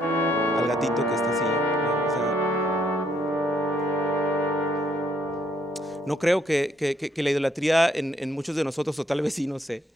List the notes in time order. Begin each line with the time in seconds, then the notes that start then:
0.00 E2 E3 C#4 C#5
0.33 A2
0.68 D2 A#2 D4 A#4
1.03 G2
1.40 F2 D3
1.79 D#2
2.18 D2 F#3 A4
2.62 F#2
3.05 G2 D3 D4 A#4